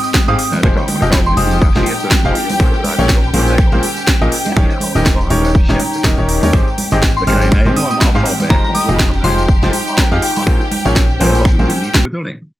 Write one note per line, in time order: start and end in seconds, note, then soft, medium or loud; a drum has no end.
0.00 3.25 G#3 medium
0.00 1.33 C4 medium
0.00 6.52 G4 medium
0.00 2.35 G5 medium
0.00 6.52 G5 medium
0.00 0.10 D#6 medium
0.00 tambourine medium
0.14 kick loud
0.14 snare loud
0.14 tambourine medium
0.14 high conga medium
0.28 0.35 G#2 medium
0.28 0.37 G#2 loud
0.28 0.37 C4 medium
0.28 0.37 D#4 medium
0.28 0.37 G4 medium
0.28 0.37 G#4 medium
0.28 0.37 F5 loud
0.28 0.35 D#6 medium
0.28 tambourine soft
0.39 0.48 D#6 medium
0.39 open hi-hat loud
0.53 tambourine medium
0.53 high conga loud
0.63 0.73 F1 medium
0.63 0.76 F3 medium
0.63 3.17 D#4 medium
0.63 0.76 D#4 medium
0.63 0.76 F4 medium
0.63 0.76 G4 medium
0.63 0.76 G#4 medium
0.63 0.76 C5 medium
0.63 finger snap medium
0.63 kick loud
0.63 tambourine medium
0.77 tambourine soft
0.88 open hi-hat loud
0.88 high conga loud
1.02 1.35 F1 loud
1.02 1.18 F3 medium
1.02 1.18 D#4 medium
1.02 1.18 F4 medium
1.02 1.18 G4 medium
1.02 1.18 G#4 medium
1.02 1.18 D#5 medium
1.02 tambourine medium
1.12 kick loud
1.12 snare loud
1.26 1.35 C6 medium
1.26 tambourine soft
1.37 1.73 F1 loud
1.37 1.55 F3 medium
1.37 1.55 D#4 medium
1.37 1.55 F4 medium
1.37 1.55 G4 medium
1.37 1.55 G#4 medium
1.37 1.55 C5 loud
1.37 2.06 D#6 medium
1.37 open hi-hat loud
1.37 high conga medium
1.51 tambourine medium
1.62 kick loud
1.62 tambourine medium
1.75 1.83 F1 loud
1.75 1.85 F3 medium
1.75 1.85 D#4 medium
1.75 1.85 F4 medium
1.75 1.85 G4 medium
1.75 1.85 G#4 medium
1.75 1.85 C5 medium
1.75 snare soft
1.75 tambourine soft
1.75 high conga loud
1.86 open hi-hat loud
2.00 tambourine medium
2.11 kick loud
2.11 snare loud
2.11 tambourine medium
2.11 high conga medium
2.25 2.32 F1 medium
2.25 2.34 D#4 loud
2.25 2.34 F4 medium
2.25 2.34 G4 medium
2.25 2.34 G#4 medium
2.25 2.34 F5 loud
2.25 tambourine soft
2.35 5.19 C#4 medium
2.35 open hi-hat loud
2.45 4.57 C5 medium
2.49 open hi-hat medium
2.49 tambourine medium
2.49 high conga loud
2.60 2.69 A#1 loud
2.60 2.72 A#2 medium
2.60 2.72 C#4 medium
2.60 2.72 F4 medium
2.60 2.72 G#4 medium
2.60 2.72 A#4 medium
2.60 2.72 C5 medium
2.60 finger snap medium
2.60 kick loud
2.60 tambourine medium
2.74 tambourine soft
2.84 open hi-hat loud
2.84 high conga medium
2.99 3.32 A#1 loud
2.99 3.15 A#2 medium
2.99 3.15 C#4 medium
2.99 3.15 F4 medium
2.99 3.15 G#4 medium
2.99 3.15 A#4 medium
2.99 3.15 C#5 medium
2.99 tambourine medium
3.09 kick loud
3.09 snare loud
3.09 tambourine medium
3.24 tambourine soft
3.34 3.70 A#1 medium
3.34 3.52 A#2 medium
3.34 3.52 C#4 medium
3.34 3.52 F4 medium
3.34 3.52 G#4 medium
3.34 3.52 A#4 medium
3.34 3.52 C5 loud
3.34 open hi-hat loud
3.34 high conga medium
3.47 tambourine medium
3.58 finger snap medium
3.58 kick loud
3.58 tambourine medium
3.72 3.79 A#1 loud
3.72 3.82 A#2 medium
3.72 3.82 C#4 medium
3.72 3.82 F4 medium
3.72 3.82 G#4 medium
3.72 3.82 A#4 medium
3.72 3.82 C5 loud
3.72 tambourine soft
3.72 high conga medium
3.83 open hi-hat loud
3.96 tambourine medium
4.07 kick loud
4.07 snare loud
4.07 tambourine medium
4.07 high conga medium
4.21 4.29 A#1 medium
4.21 4.31 A#2 loud
4.21 4.31 C#4 medium
4.21 4.31 F4 medium
4.21 4.31 G#4 medium
4.21 4.31 A#4 medium
4.21 4.31 D#5 loud
4.21 tambourine soft
4.32 open hi-hat loud
4.46 tambourine medium
4.46 high conga loud
4.56 4.66 D#1 loud
4.56 4.69 D#3 medium
4.56 4.69 C#4 medium
4.56 7.33 D#4 medium
4.56 4.69 D#4 medium
4.56 4.69 G4 medium
4.56 4.69 A#4 medium
4.56 4.69 C#5 medium
4.56 finger snap medium
4.56 kick loud
4.56 tambourine medium
4.70 tambourine soft
4.75 10.22 G5 medium
4.80 open hi-hat loud
4.80 high conga medium
4.95 5.28 D#1 medium
4.95 5.12 D#3 medium
4.95 5.12 C#4 medium
4.95 5.12 D#4 medium
4.95 5.12 G4 medium
4.95 5.12 A#4 medium
4.95 5.12 D#5 medium
4.95 tambourine medium
5.06 6.53 C#5 medium
5.06 kick loud
5.06 snare loud
5.21 tambourine soft
5.30 5.66 D#1 loud
5.30 5.49 D#3 medium
5.30 5.49 C#4 medium
5.30 5.49 D#4 medium
5.30 5.49 G4 medium
5.30 5.49 A#4 medium
5.30 5.49 C#5 loud
5.30 open hi-hat loud
5.30 high conga medium
5.45 tambourine medium
5.55 kick loud
5.55 tambourine medium
5.69 5.76 D#1 loud
5.69 5.78 D#3 medium
5.69 5.78 C#4 medium
5.69 5.78 D#4 medium
5.69 5.78 G4 medium
5.69 5.78 A#4 medium
5.69 5.78 C#5 medium
5.69 snare soft
5.69 tambourine soft
5.69 high conga medium
5.80 open hi-hat loud
5.93 tambourine medium
6.04 6.15 D#1 loud
6.04 6.16 D#3 medium
6.04 6.16 C#4 medium
6.04 6.16 D#4 medium
6.04 6.16 G4 medium
6.04 6.16 A#4 medium
6.04 6.16 D#5 medium
6.04 kick loud
6.04 snare loud
6.04 tambourine medium
6.04 high conga medium
6.18 6.40 D#1 loud
6.18 6.40 D#3 medium
6.18 6.40 C#4 medium
6.18 6.40 D#4 medium
6.18 6.40 G4 medium
6.18 6.40 A#4 medium
6.18 6.40 C#5 medium
6.18 tambourine soft
6.29 open hi-hat loud
6.43 6.51 D#2 loud
6.43 6.52 C#4 medium
6.43 6.52 D#4 medium
6.43 6.52 G4 medium
6.43 6.52 A#4 medium
6.43 6.52 C#5 medium
6.43 open hi-hat medium
6.43 tambourine medium
6.43 high conga medium
6.53 6.63 G#1 medium
6.53 6.66 G#2 medium
6.53 6.66 C4 medium
6.53 9.14 C4 medium
6.53 6.66 D#4 medium
6.53 6.66 G4 medium
6.53 12.05 G4 medium
6.53 6.66 G#4 medium
6.53 6.66 C5 medium
6.53 12.05 G5 medium
6.53 finger snap medium
6.53 kick loud
6.53 tambourine medium
6.68 tambourine soft
6.78 open hi-hat loud
6.78 high conga medium
6.91 7.25 G#1 medium
6.91 7.08 G#2 medium
6.91 7.08 C4 medium
6.91 7.08 D#4 medium
6.91 7.08 G4 medium
6.91 7.08 G#4 medium
6.91 7.08 D#5 medium
6.91 tambourine medium
7.03 11.12 G#3 medium
7.03 kick loud
7.03 snare loud
7.03 tambourine medium
7.17 7.25 C6 medium
7.17 tambourine soft
7.27 7.63 G#1 medium
7.27 7.46 G#2 medium
7.27 7.46 C4 medium
7.27 7.46 D#4 medium
7.27 7.46 G4 medium
7.27 7.46 G#4 medium
7.27 7.45 C5 loud
7.27 7.66 F6 medium
7.27 open hi-hat loud
7.27 high conga medium
7.41 tambourine medium
7.52 finger snap medium
7.52 kick loud
7.52 tambourine medium
7.66 7.73 G#1 loud
7.66 7.75 G#2 medium
7.66 7.75 C4 medium
7.66 7.75 D#4 medium
7.66 7.75 G4 medium
7.66 7.75 G#4 medium
7.66 7.75 C5 medium
7.66 tambourine soft
7.66 high conga medium
7.76 7.85 D#6 medium
7.76 open hi-hat loud
7.91 7.97 D#6 medium
7.91 tambourine medium
8.01 kick loud
8.01 snare loud
8.01 tambourine medium
8.01 high conga medium
8.15 8.22 G#2 loud
8.15 8.24 G#2 medium
8.15 8.24 C4 medium
8.15 8.24 D#4 medium
8.15 8.24 G4 medium
8.15 8.24 G#4 medium
8.15 8.24 F5 loud
8.15 tambourine soft
8.26 open hi-hat loud
8.40 tambourine medium
8.40 high conga medium
8.50 8.60 F1 medium
8.50 8.63 F3 medium
8.50 8.62 D#4 medium
8.50 11.12 D#4 medium
8.50 8.62 F4 medium
8.50 8.63 G4 medium
8.50 8.63 G#4 medium
8.50 8.63 C5 medium
8.50 8.59 A#5 medium
8.50 finger snap medium
8.50 kick loud
8.50 tambourine medium
8.64 8.71 A#5 medium
8.64 tambourine soft
8.75 8.97 D#6 medium
8.75 open hi-hat loud
8.75 high conga medium
8.89 9.22 F1 medium
8.89 9.05 F3 medium
8.89 9.05 D#4 medium
8.89 9.05 F4 medium
8.89 9.05 G4 medium
8.89 9.05 G#4 medium
8.89 9.05 D#5 medium
8.89 tambourine medium
8.99 kick loud
8.99 snare loud
8.99 tambourine medium
9.14 tambourine soft
9.24 9.60 F1 medium
9.24 9.42 F3 medium
9.24 9.42 D#4 medium
9.24 9.42 F4 medium
9.24 9.42 G4 medium
9.24 9.42 G#4 medium
9.24 9.42 C5 loud
9.24 9.63 C6 medium
9.24 open hi-hat loud
9.24 high conga medium
9.38 tambourine medium
9.48 kick loud
9.48 tambourine medium
9.62 9.70 F1 loud
9.62 9.72 F3 medium
9.62 9.72 D#4 medium
9.62 9.72 F4 medium
9.62 9.72 G4 medium
9.62 9.72 G#4 medium
9.62 9.72 C5 medium
9.62 snare soft
9.62 tambourine soft
9.62 high conga medium
9.73 open hi-hat loud
9.87 tambourine medium
9.97 kick loud
9.97 snare loud
9.97 tambourine medium
9.97 high conga medium
10.12 10.19 F2 loud
10.12 10.21 D#4 loud
10.12 10.21 F4 medium
10.12 10.21 G4 medium
10.12 10.21 G#4 medium
10.12 10.21 F5 loud
10.12 tambourine soft
10.22 12.05 C#4 medium
10.22 open hi-hat loud
10.36 12.05 C5 medium
10.36 open hi-hat medium
10.36 tambourine medium
10.36 high conga medium
10.47 10.56 A#1 loud
10.47 10.59 A#2 medium
10.47 10.59 C#4 medium
10.47 10.59 F4 medium
10.47 10.59 G#4 medium
10.47 10.59 A#4 medium
10.47 10.59 C5 medium
10.47 finger snap medium
10.47 kick loud
10.47 tambourine medium
10.61 tambourine soft
10.71 open hi-hat loud
10.71 high conga medium
10.85 11.18 A#1 medium
10.85 11.02 A#2 medium
10.85 11.02 C#4 medium
10.85 11.02 F4 medium
10.85 11.02 G#4 medium
10.85 11.02 A#4 medium
10.85 11.02 C#5 medium
10.85 tambourine medium
10.96 kick loud
10.96 snare loud
10.96 tambourine medium
11.10 tambourine soft
11.20 11.56 A#1 loud
11.20 11.39 A#2 medium
11.20 11.39 C#4 medium
11.20 11.39 F4 medium
11.20 11.39 G#4 medium
11.20 11.39 A#4 medium
11.20 11.39 C5 loud
11.20 open hi-hat loud
11.20 high conga medium
11.35 tambourine medium
11.45 finger snap medium
11.45 kick loud
11.45 tambourine medium
11.59 11.66 A#1 loud
11.59 11.68 A#2 medium
11.59 11.69 C#4 medium
11.59 11.68 F4 medium
11.59 11.69 G#4 medium
11.59 11.68 A#4 medium
11.59 11.69 C5 medium
11.59 tambourine soft
11.59 high conga medium
11.70 open hi-hat loud
11.84 tambourine medium
11.94 kick loud
11.94 snare loud
11.94 tambourine medium
11.94 high conga medium